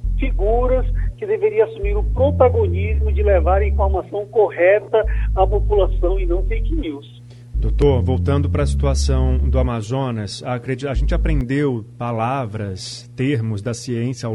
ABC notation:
X:1
M:4/4
L:1/16
Q:"Swing 16ths" 1/4=84
K:Fm
V:1 name="Detuned saw bass" clef=bass
F,,,6 z4 A,,,2 F,,4 | D,,6 z6 A,,,2 A,,,2 | F,,,6 z4 A,,,2 F,,4 | D,,6 z6 z A,,, A,,,2 |]